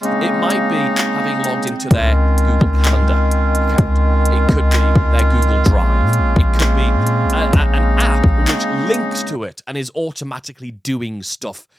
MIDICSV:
0, 0, Header, 1, 4, 480
1, 0, Start_track
1, 0, Tempo, 468750
1, 34, Time_signature, 4, 2, 24, 8
1, 9585, End_track
2, 0, Start_track
2, 0, Title_t, "Woodwind section"
2, 0, Program_c, 0, 71
2, 0, Note_on_c, 0, 49, 82
2, 0, Note_on_c, 0, 56, 74
2, 0, Note_on_c, 0, 58, 76
2, 0, Note_on_c, 0, 60, 74
2, 35, Note_on_c, 0, 63, 90
2, 1781, Note_off_c, 0, 49, 0
2, 1781, Note_off_c, 0, 56, 0
2, 1781, Note_off_c, 0, 58, 0
2, 1781, Note_off_c, 0, 63, 0
2, 1955, Note_on_c, 0, 51, 80
2, 1955, Note_on_c, 0, 56, 75
2, 1955, Note_on_c, 0, 61, 70
2, 1956, Note_on_c, 0, 65, 84
2, 5753, Note_off_c, 0, 60, 0
2, 5756, Note_off_c, 0, 51, 0
2, 5756, Note_off_c, 0, 61, 0
2, 5794, Note_on_c, 0, 60, 72
2, 5795, Note_on_c, 0, 58, 72
2, 5796, Note_on_c, 0, 49, 78
2, 7674, Note_off_c, 0, 65, 0
2, 7714, Note_on_c, 0, 63, 85
2, 9585, Note_off_c, 0, 49, 0
2, 9585, Note_off_c, 0, 56, 0
2, 9585, Note_off_c, 0, 58, 0
2, 9585, Note_off_c, 0, 60, 0
2, 9585, Note_off_c, 0, 63, 0
2, 9585, End_track
3, 0, Start_track
3, 0, Title_t, "808-style bass"
3, 0, Program_c, 1, 38
3, 1953, Note_on_c, 1, 37, 112
3, 2645, Note_off_c, 1, 37, 0
3, 2674, Note_on_c, 1, 37, 107
3, 3833, Note_off_c, 1, 37, 0
3, 3874, Note_on_c, 1, 37, 114
3, 4565, Note_off_c, 1, 37, 0
3, 4595, Note_on_c, 1, 37, 107
3, 5055, Note_off_c, 1, 37, 0
3, 5074, Note_on_c, 1, 37, 105
3, 5765, Note_off_c, 1, 37, 0
3, 5795, Note_on_c, 1, 34, 106
3, 6153, Note_on_c, 1, 46, 100
3, 6168, Note_off_c, 1, 34, 0
3, 6334, Note_on_c, 1, 34, 96
3, 6350, Note_off_c, 1, 46, 0
3, 6505, Note_off_c, 1, 34, 0
3, 6515, Note_on_c, 1, 34, 108
3, 7115, Note_on_c, 1, 46, 97
3, 7131, Note_off_c, 1, 34, 0
3, 7415, Note_on_c, 1, 34, 93
3, 7430, Note_off_c, 1, 46, 0
3, 7699, Note_off_c, 1, 34, 0
3, 7713, Note_on_c, 1, 34, 110
3, 8404, Note_off_c, 1, 34, 0
3, 8434, Note_on_c, 1, 34, 102
3, 8664, Note_off_c, 1, 34, 0
3, 9585, End_track
4, 0, Start_track
4, 0, Title_t, "Drums"
4, 34, Note_on_c, 9, 42, 78
4, 136, Note_off_c, 9, 42, 0
4, 515, Note_on_c, 9, 42, 76
4, 618, Note_off_c, 9, 42, 0
4, 994, Note_on_c, 9, 42, 76
4, 1002, Note_on_c, 9, 39, 111
4, 1096, Note_off_c, 9, 42, 0
4, 1104, Note_off_c, 9, 39, 0
4, 1475, Note_on_c, 9, 42, 78
4, 1577, Note_off_c, 9, 42, 0
4, 1713, Note_on_c, 9, 42, 58
4, 1815, Note_off_c, 9, 42, 0
4, 1953, Note_on_c, 9, 36, 107
4, 1953, Note_on_c, 9, 42, 77
4, 2056, Note_off_c, 9, 36, 0
4, 2056, Note_off_c, 9, 42, 0
4, 2435, Note_on_c, 9, 42, 83
4, 2538, Note_off_c, 9, 42, 0
4, 2673, Note_on_c, 9, 36, 95
4, 2776, Note_off_c, 9, 36, 0
4, 2912, Note_on_c, 9, 42, 72
4, 2920, Note_on_c, 9, 39, 109
4, 3014, Note_off_c, 9, 42, 0
4, 3022, Note_off_c, 9, 39, 0
4, 3394, Note_on_c, 9, 42, 82
4, 3496, Note_off_c, 9, 42, 0
4, 3633, Note_on_c, 9, 42, 61
4, 3735, Note_off_c, 9, 42, 0
4, 3873, Note_on_c, 9, 42, 74
4, 3874, Note_on_c, 9, 36, 110
4, 3975, Note_off_c, 9, 42, 0
4, 3976, Note_off_c, 9, 36, 0
4, 4357, Note_on_c, 9, 42, 80
4, 4459, Note_off_c, 9, 42, 0
4, 4595, Note_on_c, 9, 36, 90
4, 4697, Note_off_c, 9, 36, 0
4, 4832, Note_on_c, 9, 42, 76
4, 4840, Note_on_c, 9, 39, 112
4, 4935, Note_off_c, 9, 42, 0
4, 4943, Note_off_c, 9, 39, 0
4, 5074, Note_on_c, 9, 36, 89
4, 5176, Note_off_c, 9, 36, 0
4, 5315, Note_on_c, 9, 42, 77
4, 5418, Note_off_c, 9, 42, 0
4, 5554, Note_on_c, 9, 42, 60
4, 5657, Note_off_c, 9, 42, 0
4, 5794, Note_on_c, 9, 36, 110
4, 5795, Note_on_c, 9, 42, 76
4, 5897, Note_off_c, 9, 36, 0
4, 5898, Note_off_c, 9, 42, 0
4, 6278, Note_on_c, 9, 42, 82
4, 6381, Note_off_c, 9, 42, 0
4, 6515, Note_on_c, 9, 36, 95
4, 6617, Note_off_c, 9, 36, 0
4, 6756, Note_on_c, 9, 42, 77
4, 6764, Note_on_c, 9, 39, 110
4, 6858, Note_off_c, 9, 42, 0
4, 6866, Note_off_c, 9, 39, 0
4, 7235, Note_on_c, 9, 42, 75
4, 7337, Note_off_c, 9, 42, 0
4, 7472, Note_on_c, 9, 42, 60
4, 7575, Note_off_c, 9, 42, 0
4, 7713, Note_on_c, 9, 36, 109
4, 7713, Note_on_c, 9, 42, 76
4, 7815, Note_off_c, 9, 36, 0
4, 7815, Note_off_c, 9, 42, 0
4, 8196, Note_on_c, 9, 42, 78
4, 8298, Note_off_c, 9, 42, 0
4, 8434, Note_on_c, 9, 36, 91
4, 8536, Note_off_c, 9, 36, 0
4, 8674, Note_on_c, 9, 42, 75
4, 8681, Note_on_c, 9, 39, 104
4, 8776, Note_off_c, 9, 42, 0
4, 8784, Note_off_c, 9, 39, 0
4, 9155, Note_on_c, 9, 42, 78
4, 9257, Note_off_c, 9, 42, 0
4, 9394, Note_on_c, 9, 42, 57
4, 9496, Note_off_c, 9, 42, 0
4, 9585, End_track
0, 0, End_of_file